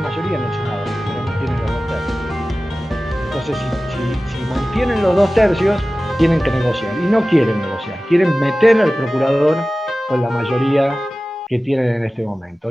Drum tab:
HH |----------------|x-o---o-x-o-x-o-|x-o-x-o-x-o-x-o-|x-o-x-o-x-o-x-o-|
SD |--------o-------|----o-------o---|----o-------o---|----o-------o---|
T1 |----------oo----|----------------|----------------|----------------|
T2 |------------o---|----------------|----------------|----------------|
FT |--------------oo|----------------|----------------|----------------|
BD |----------------|o---o---o---o-o-|----o---o---o-o-|----o---o---o-o-|

HH |----------------|----------------|----------------|
SD |----------------|----------------|----------------|
T1 |----------------|----------------|----------------|
T2 |----------------|----------------|----------------|
FT |----------------|----------------|----------------|
BD |----------------|----------------|----------------|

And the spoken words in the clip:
mayoría en el Senado, pero no tienen los dos tercios. Entonces, si, si- si mantienen los dos tercios, tienen que negociar, y no quieren negociar, quieren meter al procurador con la mayoría que tienen en este momento.